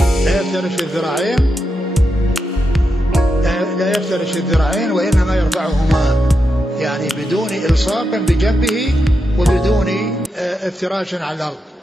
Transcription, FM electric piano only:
0, 0, Header, 1, 2, 480
1, 0, Start_track
1, 0, Key_signature, 6, "major"
1, 0, Tempo, 789474
1, 1915, Time_signature, 4, 2, 24, 8
1, 6237, End_track
2, 0, Start_track
2, 0, Title_t, "FM electric piano"
2, 0, Program_c, 0, 5
2, 0, Control_c, 0, 64, 127
2, 0, Note_on_c, 0, 54, 69
2, 0, Note_on_c, 0, 61, 66
2, 0, Note_on_c, 0, 65, 64
2, 2, Control_c, 0, 64, 0
2, 3, Note_on_c, 0, 68, 68
2, 11, Note_on_c, 0, 70, 76
2, 125, Control_c, 0, 64, 127
2, 1884, Note_off_c, 0, 54, 0
2, 1887, Note_off_c, 0, 61, 0
2, 1891, Note_off_c, 0, 65, 0
2, 1895, Note_off_c, 0, 68, 0
2, 1898, Note_off_c, 0, 70, 0
2, 1901, Note_on_c, 0, 54, 74
2, 1908, Note_on_c, 0, 63, 66
2, 1915, Note_on_c, 0, 65, 70
2, 1922, Control_c, 0, 64, 0
2, 1923, Note_on_c, 0, 70, 63
2, 1930, Note_on_c, 0, 73, 81
2, 2040, Control_c, 0, 64, 127
2, 3563, Note_off_c, 0, 54, 0
2, 3567, Note_off_c, 0, 63, 0
2, 3570, Note_off_c, 0, 65, 0
2, 3574, Note_off_c, 0, 70, 0
2, 3578, Note_off_c, 0, 73, 0
2, 3582, Note_on_c, 0, 47, 71
2, 3589, Note_on_c, 0, 59, 66
2, 3596, Note_on_c, 0, 63, 64
2, 3602, Control_c, 0, 64, 0
2, 3604, Note_on_c, 0, 68, 66
2, 3610, Note_on_c, 0, 73, 83
2, 3691, Control_c, 0, 64, 127
2, 5484, Note_off_c, 0, 47, 0
2, 5487, Note_off_c, 0, 59, 0
2, 5491, Note_off_c, 0, 63, 0
2, 5495, Note_off_c, 0, 68, 0
2, 5498, Note_off_c, 0, 73, 0
2, 5742, Note_on_c, 0, 46, 76
2, 5748, Note_on_c, 0, 58, 68
2, 5755, Note_on_c, 0, 65, 68
2, 5762, Control_c, 0, 64, 0
2, 5762, Note_on_c, 0, 68, 65
2, 5770, Note_on_c, 0, 73, 83
2, 5875, Control_c, 0, 64, 127
2, 6237, Note_off_c, 0, 46, 0
2, 6237, Note_off_c, 0, 58, 0
2, 6237, Note_off_c, 0, 65, 0
2, 6237, Note_off_c, 0, 68, 0
2, 6237, Note_off_c, 0, 73, 0
2, 6237, End_track
0, 0, End_of_file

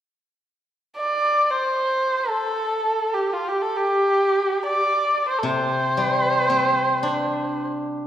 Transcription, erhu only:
0, 0, Header, 1, 2, 480
1, 0, Start_track
1, 0, Tempo, 500000
1, 7746, End_track
2, 0, Start_track
2, 0, Title_t, "Erhu"
2, 0, Program_c, 0, 110
2, 928, Note_on_c, 0, 74, 72
2, 1436, Note_on_c, 0, 72, 73
2, 1451, Note_off_c, 0, 74, 0
2, 2192, Note_on_c, 0, 69, 73
2, 2207, Note_off_c, 0, 72, 0
2, 3011, Note_on_c, 0, 67, 59
2, 3026, Note_off_c, 0, 69, 0
2, 3198, Note_on_c, 0, 65, 61
2, 3212, Note_off_c, 0, 67, 0
2, 3343, Note_on_c, 0, 67, 59
2, 3357, Note_off_c, 0, 65, 0
2, 3471, Note_on_c, 0, 69, 64
2, 3485, Note_off_c, 0, 67, 0
2, 3613, Note_on_c, 0, 67, 74
2, 3627, Note_off_c, 0, 69, 0
2, 4445, Note_on_c, 0, 74, 66
2, 4459, Note_off_c, 0, 67, 0
2, 5065, Note_off_c, 0, 74, 0
2, 5071, Note_on_c, 0, 72, 63
2, 5173, Note_on_c, 0, 69, 50
2, 5187, Note_off_c, 0, 72, 0
2, 5235, Note_on_c, 0, 72, 73
2, 5250, Note_off_c, 0, 69, 0
2, 7357, Note_off_c, 0, 72, 0
2, 7746, End_track
0, 0, End_of_file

